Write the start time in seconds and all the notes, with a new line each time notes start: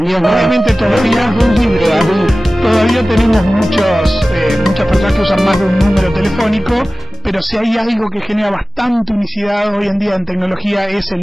0.24 D#5
0.68 G#2 F3 C4 D#4 G#4 C5, kick, closed hi-hat
0.96 G#3 D#4 F4 C5, closed hi-hat
1.03 G#3 D#4 F4 G4
1.12 cross-stick, closed hi-hat
1.39 G#3 D#4 F4 C5, kick, cross-stick, closed hi-hat
1.47 G#3 D#4 F4 D#5
1.56 A#4, kick, closed hi-hat
1.84 G#3 D#4 F4 C5, closed hi-hat
1.92 G#3 D#4 F4 G#4 C5
2.01 cross-stick, closed hi-hat
2.28 G#3 D#4 F4 C5, kick, closed hi-hat
2.44 F2 F3 F4 A4, kick, closed hi-hat
2.72 A3 D#4 F4 C5, closed hi-hat
2.80 A3 D#4 F4 G4
2.89 cross-stick, closed hi-hat
3.16 A3 D#4 F4 A4, kick, closed hi-hat
3.25 A3 D#4 F4 A4
3.33 kick, closed hi-hat
3.60 A3 D#4 F4 D#5, closed hi-hat
3.68 A3 D#4 F4 D#5
3.72 D5
3.77 D#5, cross-stick, closed hi-hat
4.04 A3 D#4 F4 C5, kick, closed hi-hat
4.21 A#1 A#2 F3 A#3 D4 G#4 C5, kick, closed hi-hat
4.49 G#3 D4 F4 A#4, closed hi-hat
4.57 G#3 D4 F4 A#4
4.66 cross-stick, closed hi-hat
4.92 G#3 D4 F4 G4 C5, kick, closed hi-hat
5.00 G#3 D4 F4 A#4
5.09 D5, kick, closed hi-hat
5.36 G#3 D4 F4 G4 D5, closed hi-hat
5.44 G#3 D4 F4 G4
5.53 C5, cross-stick, closed hi-hat
5.79 G#3 D4 F4 G#4 A#4, kick, closed hi-hat
5.97 D#2 D#3 C#4 G4, kick, closed hi-hat
6.24 G3 C#4 D#4 A#4, closed hi-hat
6.31 G3 C#4 D#4 A#4
6.40 cross-stick, closed hi-hat
6.67 G3 C#4 D#4 A#4, kick, cross-stick, closed hi-hat
6.75 G3 C#4 D#4 C#5
6.85 kick, closed hi-hat
6.99 cross-stick
7.11 G3 C#4 D#4 C#5, closed hi-hat
7.19 G3 C#4 D#4 A#4
7.29 snare
7.44 mid tom
7.56 G3 C#4 D#4 C#5, snare